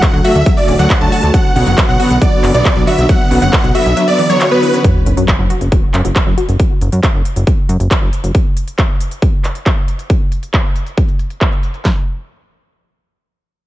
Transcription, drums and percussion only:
0.02 kick, clap, closed hi-hat
0.24 open hi-hat
0.35 closed hi-hat
0.46 kick, closed hi-hat
0.57 open hi-hat
0.68 open hi-hat
0.79 closed hi-hat
0.90 kick, clap, closed hi-hat
1.12 open hi-hat
1.23 closed hi-hat
1.34 kick, closed hi-hat
1.56 open hi-hat
1.67 closed hi-hat
1.78 kick, clap, closed hi-hat
2.00 open hi-hat
2.11 closed hi-hat
2.22 kick, closed hi-hat
2.44 clap, open hi-hat
2.54 closed hi-hat
2.65 kick, clap, closed hi-hat
2.87 open hi-hat
2.98 closed hi-hat
3.09 kick, closed hi-hat
3.31 open hi-hat
3.42 closed hi-hat
3.53 kick, clap, closed hi-hat
3.64 closed hi-hat
3.75 open hi-hat
3.86 closed hi-hat
3.97 closed hi-hat
4.08 open hi-hat
4.19 open hi-hat
4.30 closed hi-hat
4.41 clap, closed hi-hat
4.63 open hi-hat
4.74 closed hi-hat
4.84 kick, closed hi-hat
5.06 closed hi-hat
5.17 closed hi-hat
5.28 kick, clap, closed hi-hat
5.50 closed hi-hat
5.61 closed hi-hat
5.72 kick, closed hi-hat
5.94 clap, closed hi-hat
6.05 closed hi-hat
6.16 kick, clap, closed hi-hat
6.38 closed hi-hat
6.49 closed hi-hat
6.60 kick, closed hi-hat
6.81 closed hi-hat
6.92 closed hi-hat
7.03 kick, clap, closed hi-hat
7.25 closed hi-hat
7.36 closed hi-hat
7.47 kick, closed hi-hat
7.69 closed hi-hat
7.80 closed hi-hat
7.91 kick, clap, closed hi-hat
8.13 closed hi-hat
8.24 closed hi-hat
8.35 kick, closed hi-hat
8.57 closed hi-hat
8.68 closed hi-hat
8.78 kick, clap, closed hi-hat
9.00 closed hi-hat
9.11 closed hi-hat
9.22 kick, closed hi-hat
9.44 clap, closed hi-hat
9.55 closed hi-hat
9.66 kick, clap, closed hi-hat
9.88 closed hi-hat
9.99 closed hi-hat
10.10 kick, closed hi-hat
10.32 closed hi-hat
10.43 closed hi-hat
10.54 kick, clap, closed hi-hat
10.76 closed hi-hat
10.87 closed hi-hat
10.97 kick, closed hi-hat
11.09 closed hi-hat
11.19 closed hi-hat
11.30 closed hi-hat
11.41 kick, clap, closed hi-hat
11.52 closed hi-hat
11.63 closed hi-hat
11.74 closed hi-hat
11.85 kick, snare, clap

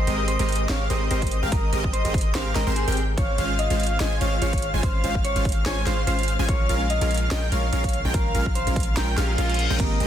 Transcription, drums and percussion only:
0.07 closed hi-hat
0.28 closed hi-hat
0.39 closed hi-hat
0.49 closed hi-hat
0.52 closed hi-hat
0.56 closed hi-hat
0.69 snare, closed hi-hat
0.90 closed hi-hat
1.11 closed hi-hat
1.22 kick, closed hi-hat
1.27 closed hi-hat
1.31 closed hi-hat
1.52 kick, closed hi-hat
1.73 closed hi-hat
1.84 kick
1.94 closed hi-hat
2.05 closed hi-hat
2.14 kick, closed hi-hat
2.18 closed hi-hat
2.21 closed hi-hat
2.35 snare, closed hi-hat
2.56 snare, closed hi-hat
2.76 closed hi-hat
2.88 closed hi-hat
2.92 closed hi-hat
2.97 closed hi-hat
3.18 kick, closed hi-hat
3.38 closed hi-hat
3.59 closed hi-hat
3.70 closed hi-hat
3.80 closed hi-hat
3.83 closed hi-hat
3.86 closed hi-hat
4.00 snare, closed hi-hat
4.21 closed hi-hat
4.42 closed hi-hat
4.53 kick, closed hi-hat
4.58 closed hi-hat
4.62 closed hi-hat
4.83 kick, closed hi-hat
5.04 closed hi-hat
5.15 kick
5.25 closed hi-hat
5.36 closed hi-hat
5.45 kick, closed hi-hat
5.49 closed hi-hat
5.52 closed hi-hat
5.66 snare, closed hi-hat
5.87 snare, closed hi-hat
6.07 closed hi-hat
6.19 closed hi-hat
6.23 closed hi-hat
6.28 closed hi-hat
6.49 kick, closed hi-hat
6.69 closed hi-hat
6.90 closed hi-hat
7.01 closed hi-hat
7.11 closed hi-hat
7.14 closed hi-hat
7.17 closed hi-hat
7.31 snare, closed hi-hat
7.52 closed hi-hat
7.73 closed hi-hat
7.84 kick, closed hi-hat
7.89 closed hi-hat
7.93 closed hi-hat
8.14 kick, closed hi-hat
8.35 closed hi-hat
8.46 kick
8.55 closed hi-hat
8.67 closed hi-hat
8.76 kick, closed hi-hat
8.80 closed hi-hat
8.83 closed hi-hat
8.97 snare, closed hi-hat
9.18 snare, closed hi-hat
9.38 closed hi-hat
9.50 closed hi-hat
9.54 closed hi-hat
9.59 closed hi-hat
9.80 kick, closed hi-hat, crash
10.00 closed hi-hat

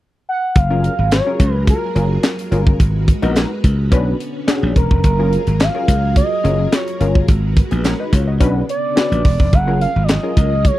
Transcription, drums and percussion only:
0.56 kick, closed hi-hat
0.84 closed hi-hat
1.12 snare, clap, closed hi-hat
1.40 kick, closed hi-hat
1.67 kick, closed hi-hat
1.96 closed hi-hat
2.23 snare, clap, closed hi-hat
2.39 closed hi-hat
2.52 closed hi-hat
2.67 kick
2.80 kick, closed hi-hat
3.08 kick, closed hi-hat
3.22 closed hi-hat
3.36 snare, clap, closed hi-hat
3.64 kick, closed hi-hat
3.92 kick, closed hi-hat
4.20 closed hi-hat
4.48 snare, clap, closed hi-hat
4.76 kick, closed hi-hat
4.91 kick
5.04 kick, closed hi-hat
5.33 closed hi-hat
5.47 closed hi-hat
5.60 snare, clap, closed hi-hat
5.88 kick, closed hi-hat
6.16 kick, closed hi-hat
6.45 closed hi-hat
6.72 snare, clap, closed hi-hat
6.88 closed hi-hat
7.01 closed hi-hat
7.15 kick
7.28 kick, closed hi-hat
7.57 kick, closed hi-hat
7.71 closed hi-hat
7.84 snare, clap, closed hi-hat
8.13 kick, closed hi-hat
8.41 kick, closed hi-hat
8.69 closed hi-hat
8.97 snare, clap, closed hi-hat
9.12 closed hi-hat
9.25 kick, open hi-hat
9.40 kick
9.53 kick, closed hi-hat
9.81 closed hi-hat
10.09 snare, clap, closed hi-hat
10.37 kick, closed hi-hat
10.65 kick, closed hi-hat

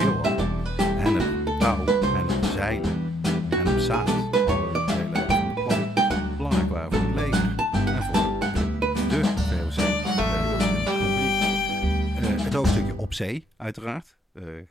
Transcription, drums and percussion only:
0.24 snare
0.38 brush sweep, kick, snare
0.79 kick, snare, hi-hat pedal
1.06 snare
1.19 brush sweep, kick, snare
1.60 kick, snare, hi-hat pedal
1.87 snare
2.01 brush sweep, kick, snare
2.28 snare
2.42 kick, snare, hi-hat pedal
2.83 brush sweep, kick, snare
3.24 kick, snare, hi-hat pedal
3.65 brush sweep, kick, snare
4.06 kick, snare, hi-hat pedal
4.34 snare
4.47 brush sweep, kick, snare
4.87 kick, snare, hi-hat pedal
5.14 snare
5.29 brush sweep, kick, snare
5.69 kick, snare, hi-hat pedal
5.96 snare
6.10 brush sweep, kick, snare
6.51 kick, snare, hi-hat pedal
6.92 brush sweep, kick, snare
7.33 kick, snare, hi-hat pedal
7.73 brush sweep, kick, snare
8.14 kick, snare, hi-hat pedal
8.41 snare
8.55 brush sweep, kick, snare
8.96 snare, hi-hat pedal
9.10 snare
9.23 snare
9.37 brush sweep, kick, crash
9.78 snare, hi-hat pedal
10.05 snare
10.19 brush sweep, kick
10.59 snare, hi-hat pedal
10.86 snare
11.00 brush sweep, kick
11.41 snare, hi-hat pedal
11.82 brush sweep, kick
12.23 snare, hi-hat pedal
12.37 snare
12.51 mid tom
12.64 kick, snare, crash

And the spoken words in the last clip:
Eeuw al hennep touw, hennep zeilen, eh hennep zaad, alle delen van de plant, belangrijk waren voor het leger en voor de, de VOC, de Verenigde Oost-Indische Compagnie. Eh, het hoofdstukje op zee, uiteraard, eh,